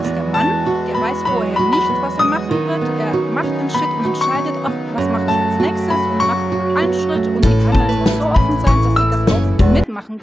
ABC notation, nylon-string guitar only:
X:1
M:4/4
L:1/16
Q:1/4=97
K:Alyd
V:1 name="Nylon-string guitar"
E,,2 G,2 F2 B,2 F,2 F2 B,2 G,2 | D,2 B,2 F2 C2 B,2 F2 C2 B,2 | F,,2 A,2 F2 C2 F,2 F2 B, C A,2 | A,,2 A,2 E2 C2 E,2 E2 C2 E,,2 |]